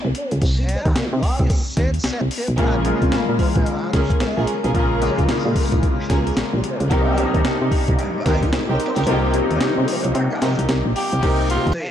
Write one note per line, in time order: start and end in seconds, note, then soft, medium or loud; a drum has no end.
0.05 0.13 C2 loud
0.15 closed hi-hat medium
0.31 0.40 C#2 medium
0.31 closed hi-hat medium
0.42 0.77 C2 loud
0.42 kick loud
0.42 closed hi-hat medium
0.69 closed hi-hat medium
0.85 0.94 D#2 medium
0.85 kick medium
0.85 closed hi-hat soft
0.96 1.03 C3 soft
0.96 snare loud
0.96 closed hi-hat medium
1.13 1.21 C3 loud
1.23 kick medium
1.23 open hi-hat medium
1.39 1.48 C2 loud
1.39 kick medium
1.39 closed hi-hat soft
1.50 kick loud
1.50 closed hi-hat medium
1.77 1.99 D#2 medium
1.77 kick medium
1.77 snare medium
1.77 closed hi-hat medium
1.94 closed hi-hat medium
2.04 2.11 C2 soft
2.04 snare loud
2.04 closed hi-hat medium
2.21 2.29 C2 medium
2.31 open hi-hat medium
2.48 2.56 B1 loud
2.48 closed hi-hat medium
2.58 2.93 A#1 loud
2.58 2.81 C#3 medium
2.58 2.81 G#3 medium
2.58 2.81 A#3 medium
2.58 2.83 C#4 loud
2.58 2.83 F4 medium
2.58 2.82 F4 medium
2.58 2.84 G#4 medium
2.58 2.84 A#4 loud
2.58 kick loud
2.58 closed hi-hat medium
2.85 3.72 C#3 medium
2.85 3.73 G#3 medium
2.85 3.73 A#3 medium
2.85 3.73 F4 medium
2.85 closed hi-hat medium
3.02 3.10 C#2 medium
3.02 kick medium
3.02 closed hi-hat soft
3.12 3.19 A#2 soft
3.12 snare loud
3.12 closed hi-hat medium
3.29 3.37 A#2 medium
3.39 kick loud
3.39 open hi-hat medium
3.56 3.64 A#1 medium
3.56 kick medium
3.56 closed hi-hat soft
3.66 closed hi-hat medium
3.93 4.15 C#2 medium
3.93 4.11 C#4 medium
3.93 4.11 F4 medium
3.93 4.11 G#4 medium
3.93 4.11 A#4 medium
3.93 kick medium
3.93 snare medium
3.93 closed hi-hat medium
4.10 kick medium
4.10 closed hi-hat medium
4.20 4.27 A#1 soft
4.20 snare medium
4.20 closed hi-hat medium
4.37 4.45 A#1 loud
4.37 4.48 C#4 medium
4.37 4.48 F4 medium
4.37 4.49 G#4 medium
4.37 4.49 A#4 medium
4.47 closed hi-hat medium
4.64 4.73 B1 loud
4.64 4.73 C#4 medium
4.64 4.73 F4 medium
4.64 4.73 G#4 medium
4.64 4.74 A#4 medium
4.64 closed hi-hat medium
4.74 5.10 A#1 medium
4.74 4.97 C#3 medium
4.74 4.98 G#3 medium
4.74 4.98 A#3 medium
4.74 5.00 C#4 loud
4.74 5.00 F4 medium
4.74 4.98 F4 medium
4.74 5.00 G#4 medium
4.74 5.00 A#4 loud
4.74 kick loud
4.74 closed hi-hat medium
5.02 5.89 C#3 medium
5.02 5.89 G#3 medium
5.02 5.89 A#3 medium
5.02 5.89 F4 loud
5.02 closed hi-hat medium
5.18 5.27 C#2 loud
5.18 kick medium
5.18 closed hi-hat soft
5.29 5.35 A#2 soft
5.29 snare loud
5.29 closed hi-hat medium
5.45 5.54 A#2 medium
5.55 kick medium
5.55 open hi-hat medium
5.72 5.81 A#1 medium
5.72 kick medium
5.72 closed hi-hat soft
5.83 kick medium
5.83 closed hi-hat medium
6.09 6.32 C#2 medium
6.09 6.27 C#4 medium
6.09 6.27 F4 medium
6.09 6.27 G#4 medium
6.09 6.27 A#4 medium
6.09 kick medium
6.09 snare medium
6.09 closed hi-hat medium
6.27 closed hi-hat medium
6.37 6.43 A#1 soft
6.37 snare loud
6.37 closed hi-hat medium
6.54 6.62 A#1 loud
6.64 closed hi-hat medium
6.80 6.89 C#2 loud
6.80 closed hi-hat medium
6.90 7.26 C2 loud
6.90 7.14 C3 medium
6.90 7.14 G3 medium
6.90 7.14 A#3 medium
6.90 7.16 C4 loud
6.90 7.16 D#4 medium
6.90 7.14 D#4 medium
6.90 7.16 G4 medium
6.90 7.16 A#4 loud
6.90 kick loud
6.90 closed hi-hat medium
7.18 8.05 C3 medium
7.18 8.05 G3 medium
7.18 8.05 A#3 medium
7.18 7.26 D4 medium
7.18 closed hi-hat medium
7.25 8.09 D#4 medium
7.34 7.43 D#2 loud
7.34 kick medium
7.34 closed hi-hat soft
7.45 7.51 C3 soft
7.45 snare loud
7.45 closed hi-hat medium
7.62 7.70 C3 medium
7.71 kick medium
7.71 open hi-hat medium
7.88 7.97 C2 loud
7.88 kick medium
7.88 closed hi-hat soft
7.99 closed hi-hat medium
8.25 8.48 D#2 medium
8.25 8.43 C4 medium
8.25 8.43 D#4 medium
8.25 8.43 G4 medium
8.25 8.43 A#4 medium
8.25 kick medium
8.25 snare medium
8.25 closed hi-hat medium
8.42 kick medium
8.42 closed hi-hat medium
8.53 8.59 C2 soft
8.53 snare loud
8.53 closed hi-hat medium
8.69 8.78 C2 medium
8.69 8.81 C4 medium
8.69 8.81 D#4 medium
8.69 8.81 G4 medium
8.69 8.81 A#4 medium
8.80 closed hi-hat medium
8.96 9.05 C#2 loud
8.96 9.05 C4 medium
8.96 9.05 D#4 medium
8.96 9.05 G4 medium
8.96 9.06 A#4 medium
8.96 closed hi-hat medium
9.06 9.42 C2 medium
9.06 9.30 C3 medium
9.06 9.30 G3 medium
9.06 9.30 A#3 medium
9.06 9.32 C4 loud
9.06 9.32 D#4 medium
9.06 9.30 F4 medium
9.06 9.32 G4 medium
9.06 9.32 A#4 loud
9.06 closed hi-hat medium
9.34 10.21 C3 medium
9.34 10.21 G3 medium
9.34 10.21 A#3 medium
9.34 9.42 C#4 medium
9.34 closed hi-hat medium
9.42 10.25 D#4 medium
9.51 9.59 D#2 medium
9.51 closed hi-hat soft
9.61 9.68 C3 soft
9.61 snare loud
9.61 closed hi-hat medium
9.78 9.86 C3 medium
9.88 open hi-hat medium
10.04 10.13 C2 medium
10.04 closed hi-hat soft
10.15 10.28 C3 loud
10.15 closed hi-hat medium
10.42 10.56 C3 loud
10.42 10.59 C4 medium
10.42 10.59 D#4 medium
10.42 10.59 G4 medium
10.42 10.59 A#4 medium
10.42 snare medium
10.42 closed hi-hat medium
10.59 10.67 C2 medium
10.59 closed hi-hat medium
10.69 10.83 C2 medium
10.69 snare medium
10.69 closed hi-hat medium
10.86 10.94 A#1 medium
10.96 11.47 G4 medium
10.96 open hi-hat medium
11.12 11.21 C2 loud
11.12 closed hi-hat medium
11.23 11.58 C2 loud
11.23 11.73 C3 medium
11.23 11.73 G3 medium
11.23 11.73 A#3 medium
11.23 11.48 C4 medium
11.23 11.48 D#4 medium
11.23 11.73 D#4 medium
11.23 11.48 G4 medium
11.23 11.48 A#4 loud
11.23 kick loud
11.23 closed hi-hat medium
11.23 crash medium
11.50 11.73 F4 medium
11.50 closed hi-hat medium
11.67 11.73 D#2 medium
11.67 kick medium
11.67 closed hi-hat soft